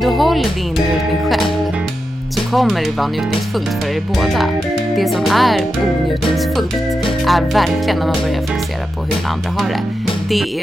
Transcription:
Already playing: C2 A4
0.00 F4
0.43 D2, snare, hi-hat pedal, ride
0.76 D2 D#4 G#4, kick, crash
0.91 D#2 F3 A3 D#4 G#4
1.39 F2, snare, hi-hat pedal, ride
1.73 F3 A3 D#4 G#4
1.87 C3, ride
2.35 A#2, snare, hi-hat pedal, ride
2.69 ride
2.84 A2, ride
3.18 F3 A3 D#4 G#4
3.31 G#2, snare, hi-hat pedal, ride
3.66 F3 A#3 D4, ride
3.80 G2, ride
4.14 D#4 G4, kick, crash
4.28 F2, hi-hat pedal
4.61 F2 D4, ride
4.66 F4
4.77 A2, ride
5.10 D#4 G4, snare
5.25 G2 F3 A#3, snare, hi-hat pedal, ride
5.58 G2, ride
5.73 C2 E3 A#3 C4 D#4 F4, ride
6.10 C4 D#4
6.21 D#2 E3 A#3 D#4, snare, hi-hat pedal, ride
6.26 C4 D#4
6.55 A3 C4, ride
6.69 A#1 E4, ride
6.74 C4
7.03 C4 D#4, snare, ride
7.18 C2, hi-hat pedal
7.51 ride
7.66 F2 F3 A3 D#4 G#4, ride
8.14 D2, snare, hi-hat pedal, ride
8.47 F3 A3 D#4 G#4, ride
8.62 D#2, ride
9.10 F2, snare, hi-hat pedal, ride
9.44 ride
9.58 A2 G3 C4 D#4, ride
10.07 G2, snare, hi-hat pedal, ride
10.40 D3 F#3 C4 D#4

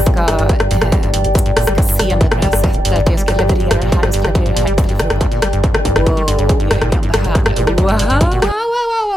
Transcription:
Already playing: G4 D5 G5 A#5
0.06 A#2, kick, closed hi-hat
0.17 G3, closed hi-hat
0.28 G1 G2, cross-stick, open hi-hat
0.39 G1 G2, closed hi-hat
0.49 G3, kick, closed hi-hat
0.60 G2, cross-stick, closed hi-hat
0.71 G1 G2, open hi-hat
0.81 G1 A#2, cross-stick, closed hi-hat
0.92 G3, kick, closed hi-hat
1.03 G2, closed hi-hat
1.14 G1 G2, open hi-hat
1.24 G1 G3, closed hi-hat
1.35 G2, kick, closed hi-hat
1.46 G2, closed hi-hat
1.56 G1 A#2, cross-stick, open hi-hat
1.67 G1 G3, cross-stick, closed hi-hat
1.78 G2, kick, closed hi-hat
1.89 G2, closed hi-hat
1.99 G1 G3, cross-stick, open hi-hat
2.10 G1 G2, closed hi-hat
2.21 G2, kick, closed hi-hat
2.32 A#2, cross-stick, closed hi-hat
2.42 G1 G3, kick, open hi-hat
2.53 G1 G2, cross-stick, closed hi-hat
2.64 G2, kick, closed hi-hat
2.74 G3, closed hi-hat
2.85 G1 G2, open hi-hat
2.96 G1 G2, closed hi-hat
3.06 A#2, kick, closed hi-hat
3.17 G3, closed hi-hat
3.28 G1 G2, cross-stick, open hi-hat
3.39 G1 G2, cross-stick, closed hi-hat
3.49 G3, kick, closed hi-hat
3.60 G2, closed hi-hat
3.71 G1 G2, cross-stick, open hi-hat
3.81 G1 A#2, closed hi-hat
3.92 G3, kick, closed hi-hat
4.03 G2, cross-stick, closed hi-hat
4.13 G1 G2, open hi-hat
4.24 G1 G3, cross-stick, closed hi-hat
4.35 G2, kick, closed hi-hat
4.46 G2, closed hi-hat
4.56 G1 A#2, open hi-hat
4.67 G1 G3, closed hi-hat
4.78 G2, kick, closed hi-hat
4.89 G2, closed hi-hat
4.99 G1 G3, cross-stick, open hi-hat
5.10 G1 G2, cross-stick, closed hi-hat
5.21 G2, kick, closed hi-hat
5.31 A#2, closed hi-hat
5.42 G1 G3, cross-stick, open hi-hat
5.53 G1 G2, closed hi-hat
5.64 kick, closed hi-hat
5.74 G3, cross-stick, closed hi-hat
5.85 G1 G2, kick, open hi-hat
5.96 G1 G2, cross-stick, closed hi-hat
6.06 A#2, kick, closed hi-hat
6.17 G3, closed hi-hat
6.28 G1 G2, open hi-hat
6.38 G1 G2, closed hi-hat
6.49 G3, kick, closed hi-hat
6.60 G2, closed hi-hat
6.71 G1 G2, cross-stick, open hi-hat
6.81 G1 A#2, cross-stick, closed hi-hat
6.92 G3, kick, closed hi-hat
7.03 G2, closed hi-hat
7.13 G1 G2, cross-stick, open hi-hat
7.24 G1 G3, closed hi-hat
7.35 G2, kick, closed hi-hat
7.46 G2, cross-stick, closed hi-hat
7.56 G1 A#2, open hi-hat
7.67 G1 G3, cross-stick, closed hi-hat
7.78 G2, kick, closed hi-hat
7.89 G2, closed hi-hat
7.99 G1 G3, open hi-hat
8.10 G1 G2, closed hi-hat
8.21 G2, kick, closed hi-hat
8.31 A#2, closed hi-hat
8.42 G1 G3, cross-stick, open hi-hat

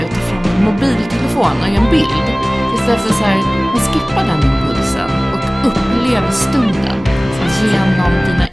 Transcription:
Already playing: A#2 F3 D4 F4
0.00 A#3
0.11 A#1 F3 A#3 D4, closed hi-hat
0.15 F4
0.29 A#3 D4 F4
0.44 A#1, snare, closed hi-hat
0.62 A#3 D4 F4
0.78 A#1, closed hi-hat
0.95 A#3 D4 F4
1.10 A#1 A#2 F3 A#3 D4 F4, closed hi-hat
1.43 B1 F3 A#3 D4 F4, closed hi-hat
1.59 A#3 D4 F4
1.75 C2 C3 G3 C4 E4 C5, kick, closed hi-hat
2.09 C2 C3 G3 C4 E4 C5, closed hi-hat
2.26 G3 C4 E4
2.41 C2 C3 G3 C4 E4, closed hi-hat
2.58 G3 C4 E4
2.75 C2 C3 G3 C4 E4 E5, closed hi-hat
2.92 G3 C4 E4
3.09 C2 C5, snare, closed hi-hat
3.25 G3 C4 E4
3.42 C2, closed hi-hat
3.59 G3 C4 E4
3.75 C2 C3 G3 C4 E4 D5, closed hi-hat
4.08 C2 C3 G3 C4 E4 E5, snare, closed hi-hat
4.25 G3 C4 E4
4.41 C2 C3 G3 C4 E4, kick, closed hi-hat
4.75 C2 C3 G3 C4 E4, closed hi-hat
4.91 G3 C4 E4
5.07 C2 C3 G3 C4 E4, closed hi-hat
5.23 G3 C4 E4
5.40 C2 C3 G3 C4 E4, closed hi-hat
5.57 G3 C4 E4
5.75 C2, snare, closed hi-hat
5.90 G3 C4 E4
6.07 C2, closed hi-hat
6.23 G3 C4 E4
6.40 C2 C3 G3 C4 E4, closed hi-hat
6.73 C2 C3 G3 C4 E4, closed hi-hat
6.89 G3 C4 E4
7.05 C2 C3 E3 G3 C4 D4 E4, kick, crash
7.38 C2 E3 G3 D4 E4 G5
7.55 G3 D4 E4
7.70 C2 C3 E3 G3 D4 E4, snare, open hi-hat
7.75 G5
8.03 G2 E3 G3 D4 E4, kick
8.20 G3 D4 E4
8.38 C2 A5, kick, open hi-hat

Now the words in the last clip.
är att ta fram en mobiltelefon och göra en bild. Precis. Istället för så här, men skippa den impulsen och upplev stunden Exakt. genom dina